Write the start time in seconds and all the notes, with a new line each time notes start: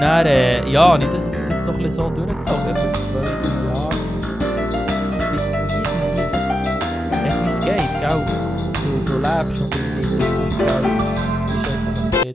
Already playing: F3 G3 D4 G4 F5
0.05 A#1
0.34 B1 D5
0.52 C2 E3 C4 A#4
0.82 E3 A#3 D4
1.01 A#1 C5
1.33 D2
1.50 C2 E5
1.99 D#1
2.29 E1
2.46 F1 F3 G3 A3 D4 G4 C5 F5, tambourine
2.75 D5, tambourine
2.94 G1, clap, tambourine
3.23 A1 D#5, tambourine
3.42 C2 D#3 A#3 C4 D4 G4, tambourine
3.75 tambourine
3.90 F1 F3 G3 A3 D#4, clap, tambourine
4.22 A1, tambourine
4.40 A#1 F3 G3 A#3 C4 D4 A#4 D5, tambourine
4.57 E5
4.71 F5, tambourine
4.88 C2 E5, clap, tambourine
5.12 D#5
5.19 A#1 E5, tambourine
5.36 G1 D5, tambourine
5.53 E5
5.69 E5, tambourine
5.85 F1 D5, clap, tambourine
6.02 D5
6.16 E5, tambourine
6.33 C2 G3 C4 F5, tambourine
6.50 G5
6.64 E5, tambourine
6.81 E2 F5, clap, tambourine
7.10 D2 F3 A#3 D4 G5, tambourine
7.29 A#1 F5, tambourine
7.46 E5
7.61 F5, tambourine
7.78 D#1 G5, clap, tambourine
7.95 F5
8.09 E1 F5, tambourine
8.26 F1 E3 G3 A3 A4, tambourine
8.58 tambourine
8.75 G1, clap, tambourine
9.06 A1, tambourine
9.24 C2, tambourine
9.55 tambourine
9.72 D2, clap, tambourine
10.03 C2, tambourine
10.19 F1 A3 F4 G4 E5, tambourine
10.50 G1 G3 A3 E5, tambourine
10.59 A3 F4 G4 D5
10.68 A1, clap, tambourine
10.83 A3 F4 G4 G5
10.99 G1 D5, tambourine
11.16 F1 A4 C5, tambourine
11.48 E4 G4, tambourine
11.64 E1, clap, tambourine
11.95 tambourine
12.12 F1 F4 A4 C5 A5 C6, tambourine